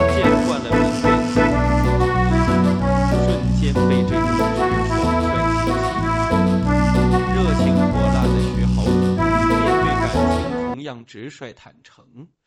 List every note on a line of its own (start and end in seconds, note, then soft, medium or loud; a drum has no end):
0.00 0.18 E2 loud
0.00 0.22 C#5 medium
0.08 high timbale medium
0.08 short guiro medium
0.22 0.36 A1 medium
0.22 0.34 E4 loud
0.22 0.33 A4 medium
0.22 0.34 A4 medium
0.22 0.33 B4 medium
0.22 0.34 B4 medium
0.22 0.34 E5 medium
0.22 high conga loud
0.22 high timbale loud
0.22 long guiro loud
0.71 0.83 A1 medium
0.71 0.83 E4 medium
0.71 0.82 A4 medium
0.71 0.83 A4 medium
0.71 0.82 B4 medium
0.71 0.82 E5 medium
0.71 high conga loud
0.71 high timbale loud
0.71 long guiro medium
1.04 1.16 A1 loud
1.04 1.15 E4 medium
1.04 1.14 A4 medium
1.04 1.15 A4 medium
1.04 1.14 B4 medium
1.04 1.15 B4 medium
1.04 1.14 E5 medium
1.04 high conga loud
1.04 high timbale medium
1.04 long guiro medium
1.35 1.47 A1 loud
1.35 1.47 E4 medium
1.35 1.47 A4 medium
1.35 1.47 A4 loud
1.35 1.47 B4 medium
1.35 1.47 E5 medium
1.35 high conga medium
1.35 high timbale medium
1.51 2.02 B1 medium
1.51 1.96 D4 medium
1.51 high conga soft
1.51 long guiro medium
1.69 high conga medium
1.84 2.06 D4 medium
1.84 2.06 F#4 medium
1.84 2.07 B4 medium
1.84 high conga medium
1.84 short guiro medium
1.99 2.29 F#4 loud
1.99 short guiro medium
2.15 2.41 B1 medium
2.15 high conga soft
2.15 long guiro medium
2.30 2.61 E4 medium
2.47 2.73 F#2 medium
2.47 2.70 D4 medium
2.47 2.70 F#4 medium
2.47 2.70 B4 medium
2.47 high conga medium
2.47 short guiro medium
2.64 2.71 D4 medium
2.64 short guiro medium
2.79 3.30 B1 medium
2.79 3.13 C#4 medium
2.79 high conga soft
2.79 long guiro medium
3.11 3.42 B3 medium
3.11 3.34 D4 medium
3.11 3.34 F#4 medium
3.11 3.34 D5 medium
3.11 high conga medium
3.11 short guiro medium
3.27 short guiro medium
3.43 3.69 B1 medium
3.43 high conga soft
3.43 long guiro medium
3.75 4.01 F#2 medium
3.75 3.97 D4 medium
3.75 3.98 F#4 medium
3.75 3.98 B4 medium
3.75 high conga medium
3.75 short guiro medium
3.91 short guiro medium
4.07 4.58 A1 medium
4.07 4.53 E4 loud
4.07 high conga soft
4.07 long guiro medium
4.24 high conga medium
4.39 4.61 B3 medium
4.39 4.62 E4 medium
4.39 4.62 A4 medium
4.39 high conga medium
4.39 short guiro medium
4.56 4.86 F#4 medium
4.56 short guiro medium
4.71 4.97 A1 medium
4.71 high conga soft
4.71 long guiro medium
4.88 5.03 E4 medium
5.02 5.29 E2 loud
5.02 5.25 B3 medium
5.02 5.25 E4 medium
5.02 5.19 E4 medium
5.02 5.26 A4 medium
5.02 high conga medium
5.02 short guiro medium
5.20 5.70 E4 loud
5.20 short guiro medium
5.35 5.86 A1 medium
5.35 high conga soft
5.35 long guiro medium
5.67 5.89 B3 medium
5.67 5.90 E4 medium
5.67 6.01 F#4 medium
5.67 5.90 B4 medium
5.67 high conga medium
5.67 short guiro medium
5.83 short guiro medium
5.98 6.24 A1 medium
5.98 6.45 E4 loud
5.98 high conga soft
5.98 long guiro medium
6.30 6.57 F#2 medium
6.30 6.53 B3 medium
6.30 6.53 E4 medium
6.30 6.53 A4 medium
6.30 high conga medium
6.30 short guiro medium
6.46 short guiro medium
6.62 7.14 B1 medium
6.62 7.09 D4 medium
6.62 high conga soft
6.62 long guiro medium
6.79 high conga medium
6.94 7.17 B3 medium
6.94 7.17 D4 medium
6.94 7.17 F#4 medium
6.94 high conga medium
6.94 short guiro medium
7.11 7.41 F#4 medium
7.11 short guiro medium
7.27 7.53 B1 medium
7.27 high conga soft
7.27 long guiro medium
7.44 7.59 E4 medium
7.59 7.85 F#2 medium
7.59 7.81 B3 medium
7.59 7.81 D4 medium
7.59 7.82 E4 medium
7.59 7.67 E4 medium
7.59 high conga medium
7.59 short guiro medium
7.75 7.90 D4 medium
7.75 high conga medium
7.75 short guiro medium
7.91 8.42 B1 medium
7.91 8.21 C#4 medium
7.91 high conga soft
7.91 long guiro medium
8.22 8.52 B3 medium
8.22 8.45 B3 medium
8.22 8.46 D4 medium
8.22 8.46 F#4 medium
8.22 high conga medium
8.22 short guiro medium
8.39 short guiro medium
8.54 8.80 B1 medium
8.54 high conga soft
8.54 long guiro medium
8.86 9.12 F#2 medium
8.86 9.09 B3 medium
8.86 9.09 D4 medium
8.86 9.09 F#4 medium
8.86 high conga medium
8.86 short guiro medium
9.02 short guiro medium
9.17 9.70 A1 medium
9.17 9.67 E4 loud
9.17 high conga soft
9.17 long guiro medium
9.35 high conga medium
9.50 9.73 B3 medium
9.50 9.73 E4 medium
9.50 9.73 A4 medium
9.50 high conga medium
9.50 short guiro medium
9.66 9.99 F#4 loud
9.66 short guiro medium
9.81 10.07 A1 medium
9.81 high conga soft
9.81 long guiro medium
9.98 10.05 E4 medium
10.14 10.40 E2 loud
10.14 10.36 B3 medium
10.14 10.38 C#4 medium
10.14 10.37 E4 medium
10.14 10.37 A4 medium
10.14 high conga medium
10.14 short guiro medium
10.31 short guiro medium
10.40 10.47 C#4 medium
10.48 10.74 B3 medium